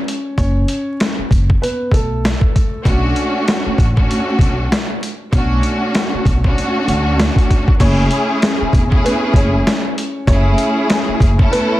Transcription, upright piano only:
0, 0, Header, 1, 2, 480
1, 0, Start_track
1, 0, Key_signature, 3, "minor"
1, 0, Tempo, 618557
1, 293, Time_signature, 4, 2, 24, 8
1, 9149, End_track
2, 0, Start_track
2, 0, Title_t, "Upright piano"
2, 0, Program_c, 0, 0
2, 0, Note_on_c, 0, 61, 60
2, 0, Note_on_c, 0, 73, 75
2, 265, Note_off_c, 0, 73, 0
2, 268, Note_off_c, 0, 61, 0
2, 292, Note_on_c, 0, 73, 91
2, 299, Note_on_c, 0, 61, 72
2, 886, Note_off_c, 0, 73, 0
2, 889, Note_off_c, 0, 61, 0
2, 1255, Note_on_c, 0, 71, 85
2, 1262, Note_on_c, 0, 59, 62
2, 1470, Note_off_c, 0, 71, 0
2, 1474, Note_off_c, 0, 59, 0
2, 1498, Note_on_c, 0, 69, 82
2, 1505, Note_on_c, 0, 57, 63
2, 2184, Note_off_c, 0, 69, 0
2, 2188, Note_off_c, 0, 57, 0
2, 6059, Note_on_c, 0, 73, 102
2, 6065, Note_on_c, 0, 61, 74
2, 6649, Note_off_c, 0, 73, 0
2, 6652, Note_off_c, 0, 61, 0
2, 7018, Note_on_c, 0, 71, 85
2, 7026, Note_on_c, 0, 59, 66
2, 7232, Note_off_c, 0, 71, 0
2, 7236, Note_off_c, 0, 59, 0
2, 7260, Note_on_c, 0, 73, 77
2, 7267, Note_on_c, 0, 61, 62
2, 7945, Note_off_c, 0, 73, 0
2, 7949, Note_off_c, 0, 61, 0
2, 7973, Note_on_c, 0, 73, 94
2, 7979, Note_on_c, 0, 61, 70
2, 8566, Note_off_c, 0, 73, 0
2, 8569, Note_off_c, 0, 61, 0
2, 8936, Note_on_c, 0, 71, 86
2, 8941, Note_on_c, 0, 59, 64
2, 9149, Note_off_c, 0, 59, 0
2, 9149, Note_off_c, 0, 71, 0
2, 9149, End_track
0, 0, End_of_file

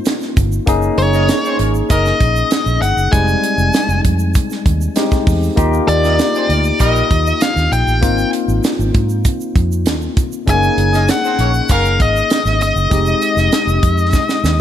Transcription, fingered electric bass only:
0, 0, Header, 1, 2, 480
1, 0, Start_track
1, 0, Tempo, 611621
1, 528, Time_signature, 4, 2, 24, 8
1, 11463, End_track
2, 0, Start_track
2, 0, Title_t, "Fingered electric bass"
2, 0, Program_c, 0, 33
2, 290, Note_on_c, 0, 31, 90
2, 455, Note_off_c, 0, 31, 0
2, 529, Note_on_c, 0, 30, 91
2, 694, Note_off_c, 0, 30, 0
2, 768, Note_on_c, 0, 30, 118
2, 1017, Note_off_c, 0, 30, 0
2, 1250, Note_on_c, 0, 32, 76
2, 1416, Note_off_c, 0, 32, 0
2, 1492, Note_on_c, 0, 30, 93
2, 1657, Note_off_c, 0, 30, 0
2, 1731, Note_on_c, 0, 34, 82
2, 1897, Note_off_c, 0, 34, 0
2, 2089, Note_on_c, 0, 34, 97
2, 2173, Note_off_c, 0, 34, 0
2, 2209, Note_on_c, 0, 31, 93
2, 2292, Note_off_c, 0, 31, 0
2, 2329, Note_on_c, 0, 30, 85
2, 2413, Note_off_c, 0, 30, 0
2, 2454, Note_on_c, 0, 29, 98
2, 2619, Note_off_c, 0, 29, 0
2, 2808, Note_on_c, 0, 29, 87
2, 2892, Note_off_c, 0, 29, 0
2, 3049, Note_on_c, 0, 29, 95
2, 3133, Note_off_c, 0, 29, 0
2, 3174, Note_on_c, 0, 41, 89
2, 3423, Note_off_c, 0, 41, 0
2, 3654, Note_on_c, 0, 39, 84
2, 3820, Note_off_c, 0, 39, 0
2, 4135, Note_on_c, 0, 40, 87
2, 4301, Note_off_c, 0, 40, 0
2, 4375, Note_on_c, 0, 39, 93
2, 4541, Note_off_c, 0, 39, 0
2, 4614, Note_on_c, 0, 39, 100
2, 4863, Note_off_c, 0, 39, 0
2, 5095, Note_on_c, 0, 38, 86
2, 5261, Note_off_c, 0, 38, 0
2, 5337, Note_on_c, 0, 34, 83
2, 5503, Note_off_c, 0, 34, 0
2, 5576, Note_on_c, 0, 39, 89
2, 5742, Note_off_c, 0, 39, 0
2, 5936, Note_on_c, 0, 39, 105
2, 6019, Note_off_c, 0, 39, 0
2, 6056, Note_on_c, 0, 34, 94
2, 6139, Note_off_c, 0, 34, 0
2, 6174, Note_on_c, 0, 33, 81
2, 6298, Note_off_c, 0, 33, 0
2, 6298, Note_on_c, 0, 32, 92
2, 6463, Note_off_c, 0, 32, 0
2, 6656, Note_on_c, 0, 32, 104
2, 6739, Note_off_c, 0, 32, 0
2, 6899, Note_on_c, 0, 32, 88
2, 6981, Note_off_c, 0, 32, 0
2, 7020, Note_on_c, 0, 44, 99
2, 7268, Note_off_c, 0, 44, 0
2, 7499, Note_on_c, 0, 41, 83
2, 7737, Note_off_c, 0, 41, 0
2, 7737, Note_on_c, 0, 39, 88
2, 7902, Note_off_c, 0, 39, 0
2, 8221, Note_on_c, 0, 30, 99
2, 8385, Note_off_c, 0, 30, 0
2, 8456, Note_on_c, 0, 30, 110
2, 8705, Note_off_c, 0, 30, 0
2, 8937, Note_on_c, 0, 34, 78
2, 9102, Note_off_c, 0, 34, 0
2, 9178, Note_on_c, 0, 30, 88
2, 9417, Note_off_c, 0, 30, 0
2, 9417, Note_on_c, 0, 32, 82
2, 9582, Note_off_c, 0, 32, 0
2, 9773, Note_on_c, 0, 32, 100
2, 9894, Note_off_c, 0, 32, 0
2, 9894, Note_on_c, 0, 31, 86
2, 9977, Note_off_c, 0, 31, 0
2, 10013, Note_on_c, 0, 30, 77
2, 10096, Note_off_c, 0, 30, 0
2, 10133, Note_on_c, 0, 29, 106
2, 10299, Note_off_c, 0, 29, 0
2, 10490, Note_on_c, 0, 29, 97
2, 10574, Note_off_c, 0, 29, 0
2, 10729, Note_on_c, 0, 29, 93
2, 10813, Note_off_c, 0, 29, 0
2, 10853, Note_on_c, 0, 41, 88
2, 11101, Note_off_c, 0, 41, 0
2, 11330, Note_on_c, 0, 39, 74
2, 11463, Note_off_c, 0, 39, 0
2, 11463, End_track
0, 0, End_of_file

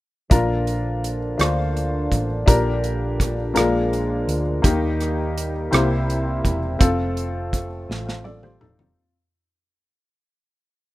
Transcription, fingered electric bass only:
0, 0, Header, 1, 2, 480
1, 0, Start_track
1, 0, Key_signature, -2, "major"
1, 0, Tempo, 721154
1, 208, Time_signature, 6, 3, 24, 8
1, 7282, End_track
2, 0, Start_track
2, 0, Title_t, "Fingered electric bass"
2, 0, Program_c, 0, 33
2, 207, Note_on_c, 0, 34, 79
2, 901, Note_off_c, 0, 34, 0
2, 926, Note_on_c, 0, 38, 74
2, 1381, Note_off_c, 0, 38, 0
2, 1406, Note_on_c, 0, 33, 60
2, 1628, Note_off_c, 0, 33, 0
2, 1650, Note_on_c, 0, 34, 91
2, 2343, Note_off_c, 0, 34, 0
2, 2368, Note_on_c, 0, 34, 76
2, 2822, Note_off_c, 0, 34, 0
2, 2846, Note_on_c, 0, 38, 65
2, 3068, Note_off_c, 0, 38, 0
2, 3090, Note_on_c, 0, 39, 83
2, 3783, Note_off_c, 0, 39, 0
2, 3811, Note_on_c, 0, 36, 81
2, 4264, Note_off_c, 0, 36, 0
2, 4289, Note_on_c, 0, 28, 72
2, 4510, Note_off_c, 0, 28, 0
2, 4532, Note_on_c, 0, 29, 91
2, 5224, Note_off_c, 0, 29, 0
2, 5254, Note_on_c, 0, 33, 75
2, 5706, Note_off_c, 0, 33, 0
2, 5733, Note_on_c, 0, 28, 72
2, 5952, Note_off_c, 0, 28, 0
2, 7282, End_track
0, 0, End_of_file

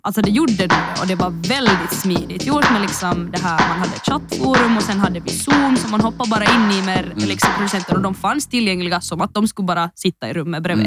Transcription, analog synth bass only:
0, 0, Header, 1, 2, 480
1, 0, Start_track
1, 0, Tempo, 480000
1, 237, Time_signature, 4, 2, 24, 8
1, 10794, End_track
2, 0, Start_track
2, 0, Title_t, "Analog synth bass"
2, 0, Program_c, 0, 38
2, 236, Note_on_c, 0, 27, 101
2, 407, Note_off_c, 0, 27, 0
2, 477, Note_on_c, 0, 27, 103
2, 647, Note_off_c, 0, 27, 0
2, 716, Note_on_c, 0, 27, 100
2, 803, Note_off_c, 0, 27, 0
2, 956, Note_on_c, 0, 27, 78
2, 1127, Note_off_c, 0, 27, 0
2, 1196, Note_on_c, 0, 27, 80
2, 1367, Note_off_c, 0, 27, 0
2, 1436, Note_on_c, 0, 27, 91
2, 1607, Note_off_c, 0, 27, 0
2, 1676, Note_on_c, 0, 27, 87
2, 1847, Note_off_c, 0, 27, 0
2, 1916, Note_on_c, 0, 27, 99
2, 2002, Note_off_c, 0, 27, 0
2, 2157, Note_on_c, 0, 27, 104
2, 2327, Note_off_c, 0, 27, 0
2, 2395, Note_on_c, 0, 27, 104
2, 2566, Note_off_c, 0, 27, 0
2, 2636, Note_on_c, 0, 27, 103
2, 2722, Note_off_c, 0, 27, 0
2, 2876, Note_on_c, 0, 27, 81
2, 3047, Note_off_c, 0, 27, 0
2, 3117, Note_on_c, 0, 27, 80
2, 3287, Note_off_c, 0, 27, 0
2, 3356, Note_on_c, 0, 27, 94
2, 3527, Note_off_c, 0, 27, 0
2, 3595, Note_on_c, 0, 27, 89
2, 3767, Note_off_c, 0, 27, 0
2, 3835, Note_on_c, 0, 27, 101
2, 3922, Note_off_c, 0, 27, 0
2, 4076, Note_on_c, 0, 29, 103
2, 4247, Note_off_c, 0, 29, 0
2, 4315, Note_on_c, 0, 29, 106
2, 4487, Note_off_c, 0, 29, 0
2, 4555, Note_on_c, 0, 29, 100
2, 4642, Note_off_c, 0, 29, 0
2, 4794, Note_on_c, 0, 29, 82
2, 4966, Note_off_c, 0, 29, 0
2, 5035, Note_on_c, 0, 29, 85
2, 5206, Note_off_c, 0, 29, 0
2, 5274, Note_on_c, 0, 29, 96
2, 5446, Note_off_c, 0, 29, 0
2, 5515, Note_on_c, 0, 29, 91
2, 5687, Note_off_c, 0, 29, 0
2, 5754, Note_on_c, 0, 29, 102
2, 5842, Note_off_c, 0, 29, 0
2, 7916, Note_on_c, 0, 29, 100
2, 9316, Note_off_c, 0, 29, 0
2, 10794, End_track
0, 0, End_of_file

